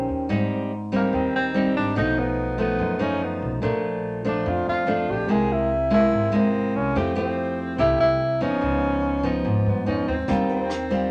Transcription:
Already playing: D#3 C#4 G4 C5
0.09 D#2
0.29 G#1 G#2 G3 C4 D#4
0.92 G3 A#3 C4 D#4
1.13 D#2 D#3 C4
1.34 D#2 C4
1.54 G3 C4 D#4
1.76 G#1 D4
1.95 B1 B2 F3 A3 D#4
2.19 B3
2.58 F3 A3 B3 D#4
2.79 F#2
2.99 F#2 F3 A3 C#4 D#4
3.23 B3
3.42 B1
3.62 A#1 A#2 F3 A3 D4
4.25 F3 A3 D4
4.46 F2 F4
4.67 F2 F4
4.87 F3 A3 D4
5.08 A#1 G4
5.28 C2 C3 G#3 A#3 E4 G#4
5.52 E4
5.90 G#3 A#3 E4
6.12 G#1 C3
6.32 G#1 G#3 A#3 E4
6.36 C4
6.75 C2 C#4
6.95 F2 F3 A3 C4 E4 G4
7.15 A3 C4 E4 G4
7.78 C2 C3 A3 E4 G4
8.00 C2 E4
8.41 F2 F3 B3 C#4 D#4
8.61 C#2 C#3
9.23 F3 B3 D#4
9.44 G#1 G#2
9.66 G2 B3
9.86 F2 F3 B3 C#4 D#4
10.08 D#2 C4
10.28 D#2 D#3 G3 C4 F4, kick, closed hi-hat
10.49 C4, closed hi-hat
10.70 cross-stick, closed hi-hat
10.90 G3 C4 F4, kick, closed hi-hat

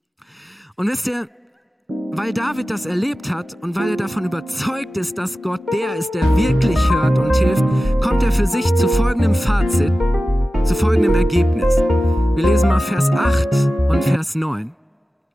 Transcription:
1.89 G3 A#3 C4 D#4
3.78 F3 A#3 C4 F4
5.68 A#4
5.82 A4
6.22 C2 G3 A#3 C4 D#4 A#4, impact
6.49 C3
6.63 G3 A#3 C4 D#4
6.76 C2 D#5
6.90 C5
7.02 C3 G3 A#3 C4 D#4
7.30 C2 C5
7.44 G3 A#3 C4 D4
7.56 C3 G3 A#3 C4 D#4
7.71 C3
7.84 D#1
8.10 F1 F3 A#3 C4 F4 A#4
8.53 A4
8.65 F2 A#4
8.79 F3 A#3 C4 F4
8.92 F1
9.19 F2 F3 A#3 C4 D4
9.46 F1
9.60 F3 A#3 C4 F4
9.73 F2 F3 A#3 C4 F4
9.88 F2
10.00 D#1 A#4
10.14 G4
10.27 F1
10.54 D#1 F3 A#3 D#4 F4 A4
10.81 D#2
10.95 F3 A#3 D#4 F4
11.08 D#1 A#4
11.35 D#2 F3 A#3 D#4 F4
11.62 D#1 C5
11.77 F3 A#3 D#4 F4
11.89 D#2 F3 A#3 D#4 F4 A#4
12.04 D#2
12.17 A#1
12.44 C#2 G#3 C4 C#4 F4 C5
12.63 F5
12.70 D#5
12.97 C#3
13.12 G#3 C4 C#4 F4
13.25 C#2 C#5
13.52 C#3 G#3 C#4 F4
13.78 C#2
13.93 G#3 C4 C#4 F4
14.06 C#3 G#3 C4 C#4 F4

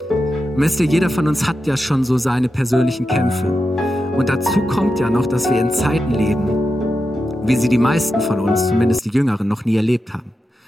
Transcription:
Already playing: B4 C#5
0.10 D2 A4
0.87 A3 D4 F#4
2.73 E4 E5
3.09 F#2 F#4 F#5
3.44 F#3 A#3 C#4
3.78 F#3 A#3 C#4 G#4 G#5
4.12 F#3 A#3 C#4
4.46 C#2 A#4 A#5
4.80 F#3 A#3 C#4
5.12 F#3 A#3 C#4
5.44 F#3 A#3 C#4 F#4 F#5
5.78 D2
6.12 F#3 A3 D4
6.47 F#3 A3 D4
6.80 F#3 A3 D4
7.15 A2
7.47 F#3 A3 D4
7.80 F#3 A3 D4
8.14 F#3 A3 D4 E4 E5
8.47 F#2 F#4 F#5
8.81 F#3 A#3 C#4

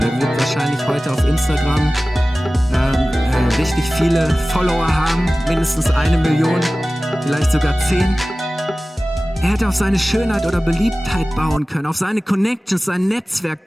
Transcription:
Already playing: D#3 B3 F#4
0.01 B1 F#2 B2 D#3 F#5 G5 G6, closed hi-hat
0.20 B1 F#2 D#3 E5 A5 A6, closed hi-hat
0.40 B5 B6, clap, closed hi-hat
0.51 cross-stick
0.59 F#5 F#6, closed hi-hat
0.66 closed hi-hat
0.73 closed hi-hat
0.79 D#5 E5 D#6, closed hi-hat
0.90 cross-stick
0.99 D#5, closed hi-hat
1.04 closed hi-hat
1.09 closed hi-hat
1.14 closed hi-hat
1.18 B1 D#5 F#5 D#6, kick, closed hi-hat
1.38 F#5 F#6, closed hi-hat
1.57 G5 G6, closed hi-hat
1.77 A1 A5 A6, kick, closed hi-hat
1.96 B5 B6, clap, closed hi-hat
2.06 cross-stick
2.16 B1 D#5 F#5 F#6, kick, closed hi-hat
2.35 F#2 D#5 D#6, closed hi-hat
2.45 cross-stick
2.55 B1, kick, open hi-hat
2.74 E1 E3 G4 E5 E6, kick, closed hi-hat
2.94 E1 F#5 F#6, kick, closed hi-hat
3.13 B1 G2 E3 G5 G6, closed hi-hat
3.32 B1 G2 E3 F#5 A5 A6, closed hi-hat
3.52 B5 B6, clap, closed hi-hat
3.62 cross-stick
3.71 G5 G6, closed hi-hat
3.78 closed hi-hat
3.85 closed hi-hat
3.91 E5 F#5 E6, closed hi-hat
4.01 cross-stick
4.10 E5, closed hi-hat
4.16 closed hi-hat
4.21 closed hi-hat
4.25 closed hi-hat
4.30 E1 E5 F#5 E6, kick, closed hi-hat
4.49 F#5 F#6, closed hi-hat
4.69 G5 G6, closed hi-hat
4.88 E1 A5 A6, kick, closed hi-hat
5.08 B5 B6, clap, closed hi-hat
5.18 cross-stick
5.27 E1 E5 G5 G6, kick, closed hi-hat
5.34 closed hi-hat
5.40 closed hi-hat
5.47 E5 E6, closed hi-hat
5.57 G1, cross-stick
5.66 closed hi-hat, open hi-hat
5.71 closed hi-hat
5.77 closed hi-hat
5.81 closed hi-hat
5.86 B1 D#3 B3 F#4 D#5 D#6, kick, closed hi-hat
6.05 B1 F#5 F#6, kick, closed hi-hat
6.24 B1 F#2 B2 D#3 F#5 G5 G6, closed hi-hat
6.44 B1 F#2 D#3 E5 A5 A6, closed hi-hat
6.64 B5 B6, clap, closed hi-hat
6.74 cross-stick
6.83 F#5 F#6, closed hi-hat
6.90 closed hi-hat
6.96 closed hi-hat
7.02 D#5 E5 D#6, closed hi-hat
7.13 cross-stick
7.22 D#5, closed hi-hat
7.27 closed hi-hat
7.32 closed hi-hat
7.37 closed hi-hat
7.41 B1 D#5 F#5 D#6, kick, closed hi-hat
7.61 F#5 F#6, closed hi-hat
7.80 G5 G6, closed hi-hat
8.00 A1 A5 A6, kick, closed hi-hat
8.19 B5 B6, clap, closed hi-hat
8.30 cross-stick
8.39 D#5 F#5 F#6, closed hi-hat
8.58 D#5 D#6, closed hi-hat
8.69 cross-stick
8.78 open hi-hat
8.97 E1 E3 B3 G4 E5, closed hi-hat
9.17 E1 F#5 F#6, closed hi-hat
9.36 B1 G5, closed hi-hat
9.56 F#5 A5 A6, closed hi-hat
9.75 B5, closed hi-hat
9.95 G5 G6, closed hi-hat
10.01 closed hi-hat
10.08 closed hi-hat
10.14 E5 F#5 E6, closed hi-hat
10.34 E5, closed hi-hat
10.39 closed hi-hat
10.44 closed hi-hat
10.49 closed hi-hat
10.53 E1 E5 F#5 E6, closed hi-hat
10.73 F#5 F#6, closed hi-hat
10.92 G5 G6, closed hi-hat
11.12 E1 A5 A6, closed hi-hat
11.31 B5 B6, closed hi-hat
11.51 E1 E5 G5 G6, closed hi-hat

